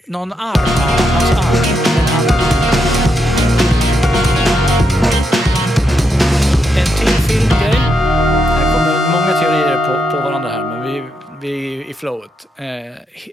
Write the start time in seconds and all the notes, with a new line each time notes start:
0.54 D#1 D#3 A#3 F#4 D#5 F5, kick, ride, tambourine
0.66 D#3, snare, tambourine
0.76 C#3, kick, ride, tambourine
0.88 D#1 A#3, tambourine
0.98 C#3, snare, clap, ride, tambourine
1.20 D#3 F#4 D#5 F5, ride, tambourine
1.32 kick, tambourine
1.42 ride, tambourine
1.53 snare
1.63 C#2 G#3, ride, tambourine
1.75 tambourine
1.85 D#3, snare, clap, ride, tambourine
1.97 kick, tambourine
2.07 D#3, ride, tambourine
2.19 tambourine
2.28 D#1 F#4 D#5 F5, kick, ride, tambourine
2.40 D#3, snare, tambourine
2.50 C#3, kick, ride, tambourine
2.62 D#1 A#3, tambourine
2.72 C#3, snare, clap, open hi-hat, tambourine
2.84 snare
2.94 D#3, ride, tambourine
3.06 kick, tambourine
3.16 D#1, ride, tambourine
3.38 A#1 G#3, ride, tambourine
3.49 tambourine
3.59 D#3, snare, clap, ride, tambourine
3.71 kick, tambourine
3.81 D#3, ride, tambourine
3.93 tambourine
4.03 F#1 F#4 A#4 F5, kick, ride, tambourine
4.14 F#3, snare, tambourine
4.24 F3, kick, ride, tambourine
4.36 F#1 C#4, tambourine
4.46 F3, snare, clap, ride, tambourine
4.68 F#3 F#4 A#4 F5, ride, tambourine
4.79 kick, tambourine
4.90 ride, tambourine
5.02 snare
5.12 C#2 C4, ride, tambourine
5.23 tambourine
5.33 F#3, snare, clap, ride, tambourine
5.45 kick, tambourine
5.55 F#3, ride, tambourine
5.67 tambourine
5.76 C#2, kick, ride, tambourine
5.88 snare, tambourine
5.98 kick, ride, tambourine
6.10 C#2, tambourine
6.20 snare, clap, open hi-hat, tambourine
6.32 snare, tambourine
6.42 ride, tambourine
6.53 kick, tambourine
6.63 C#2, ride, tambourine
6.86 G#1, ride, tambourine
6.97 tambourine
7.07 snare, clap, ride, tambourine
7.18 kick, tambourine
7.29 ride, tambourine
7.40 tambourine
7.50 D#1 D#3 D#4 F#4 D#5 F5, kick
7.72 D#1 D#3 F#4 D#5 F5, kick